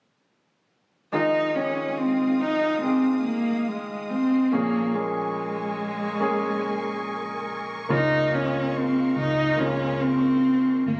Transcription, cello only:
1.14 1.57 D#4 medium
1.55 1.99 C#4 medium
1.98 2.42 C4 medium
2.40 2.81 D#4 medium
2.81 3.21 C4 medium
3.25 3.69 A#3 medium
3.68 4.11 G#3 medium
4.10 4.53 C4 medium
4.52 4.96 A#3 medium
4.94 7.48 G#3 medium
7.93 8.36 D#4 medium
8.34 8.78 C#4 medium
8.77 9.17 C4 medium
9.18 9.61 D#4 medium
9.60 10.04 C#4 medium
10.03 10.86 C4 medium
10.86 10.99 A#3 medium

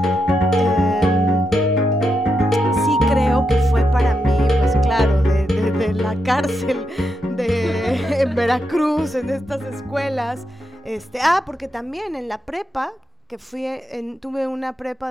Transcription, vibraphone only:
0.05 0.12 G#5 medium
0.13 0.20 G#5 medium
0.30 0.55 F#5 loud
0.54 0.93 G#5 loud
0.93 1.03 F#5 medium
1.05 1.39 F#5 medium
1.53 1.92 D#5 medium
1.92 2.02 F5 loud
2.03 2.41 F#5 loud
2.41 2.52 G#5 medium
2.52 2.75 A#5 medium
2.77 3.02 A#5 loud
3.02 3.27 G#5 loud
3.27 3.34 F#5 medium
3.36 3.42 F#5 medium
3.43 3.48 F#5 medium
3.50 3.56 F#5 medium
3.57 3.64 F#5 medium
3.66 3.71 F#5 medium
3.73 3.79 F#5 medium
3.80 3.86 F#5 medium
3.87 3.94 F#5 medium
3.95 4.01 F#5 medium
4.02 4.08 F#5 medium
4.10 4.16 F#5 soft
4.17 4.23 F#5 medium
4.25 4.31 F#5 soft
4.34 4.39 F#5 medium
4.40 4.46 F#5 medium
4.47 4.53 F#5 medium
4.54 4.60 F#5 medium
4.61 4.67 F#5 medium
4.68 4.74 F#5 medium
4.76 4.83 F#5 medium

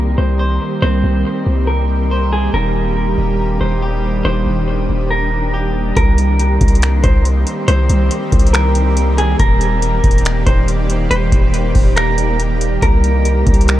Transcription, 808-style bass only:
0.00 0.16 C2 loud
0.18 0.59 C2 loud
0.82 1.03 C2 loud
1.04 1.24 C2 medium
1.47 2.50 C2 loud
2.54 3.15 D#1 loud
3.18 3.59 D#1 loud
3.61 4.23 D#1 loud
4.25 4.46 D#1 loud
4.47 4.88 D#1 loud
4.89 5.93 D#1 loud
5.97 6.58 C2 loud
6.61 7.02 C2 loud
7.04 7.45 C2 loud
7.68 7.89 C2 loud
7.89 8.10 C2 loud
8.32 9.36 C2 loud
9.39 10.01 D#1 loud
10.04 10.45 D#1 loud
10.47 11.08 D#1 loud
11.11 11.31 D#1 loud
11.32 11.73 D#1 loud
11.75 12.78 D#1 loud
12.82 13.44 C2 loud
13.47 13.79 C2 loud

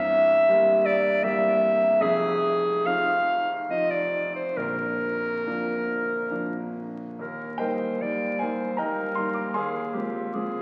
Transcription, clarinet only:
0.00 0.87 E5 loud
0.86 1.25 D5 loud
1.23 2.03 E5 loud
2.02 2.88 G#4 medium
2.86 3.53 F5 loud
3.70 3.92 D#5 medium
3.90 4.34 D5 medium
4.36 4.59 C5 medium
4.57 6.75 A#4 medium
7.20 7.61 A#4 medium
7.59 8.03 C5 medium
8.02 8.41 D5 medium
8.40 8.80 C5 medium
8.79 9.57 A#4 medium
9.56 9.96 G#4 medium
9.95 10.34 G4 medium
10.34 10.61 G#4 medium

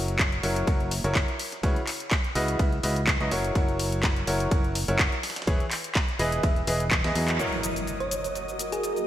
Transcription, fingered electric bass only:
0.00 0.41 F#1 medium
0.43 0.65 F#1 medium
0.67 1.02 F#1 loud
1.04 1.24 F#1 loud
1.63 1.76 C#2 loud
2.35 2.57 C#2 medium
2.59 2.81 C#2 medium
2.83 3.18 C#2 medium
3.20 3.29 C#2 loud
3.31 3.53 F#1 medium
3.55 4.25 F#1 loud
4.27 4.49 F#1 medium
4.51 4.86 F#1 medium
4.88 5.08 F#1 loud
5.47 5.60 E1 loud
6.19 6.41 E1 loud
6.43 6.65 E1 loud
6.67 7.02 E1 loud
7.04 7.13 E2 loud
7.15 7.37 E2 loud

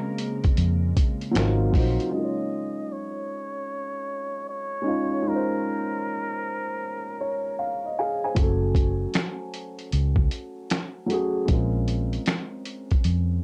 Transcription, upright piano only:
0.00 0.26 G#3 medium
0.00 0.26 C4 medium
0.00 0.27 C#4 medium
0.00 0.28 F4 medium
0.00 0.29 A#4 medium
1.31 1.67 F#3 medium
1.31 1.68 C4 medium
1.31 1.68 D#4 medium
1.36 1.69 F4 medium
1.36 1.70 A#4 medium
1.72 2.07 F#3 medium
1.72 2.07 C4 medium
1.72 2.08 D#4 medium
1.77 2.09 F4 medium
1.77 2.10 C5 medium
2.11 3.38 G#3 medium
2.11 3.39 C#4 medium
2.11 3.39 D#4 medium
2.16 3.40 F4 medium
2.16 2.24 A#4 medium
2.24 3.44 C#5 medium
4.82 5.17 G#3 medium
4.82 5.18 C#4 medium
4.82 5.19 D#4 medium
4.87 5.20 F4 medium
4.87 5.21 C#5 medium
5.22 6.49 G#3 medium
5.22 6.50 C#4 medium
5.22 6.51 D#4 medium
5.27 6.52 F4 medium
5.27 5.35 A#4 medium
5.36 6.56 C5 medium
7.21 7.56 C#5 medium
7.59 7.95 F5 medium
7.85 7.97 D#5 medium
7.99 8.23 G#4 medium
7.99 8.22 F5 medium
7.99 8.23 G#5 medium
8.24 8.61 C5 soft
8.24 8.61 G#5 medium
8.35 9.61 F#3 medium
8.35 9.62 A3 medium
8.35 9.63 C#4 medium
8.40 9.64 F#4 medium
8.40 9.65 A4 medium
11.06 11.41 F#3 medium
11.06 11.42 A3 medium
11.06 11.43 C#4 medium
11.11 11.43 F#4 medium
11.11 11.44 G#4 medium
11.45 12.72 G#3 medium
11.45 12.73 C4 medium
11.45 12.74 C#4 medium
11.50 12.75 F4 medium
11.50 12.76 A#4 medium

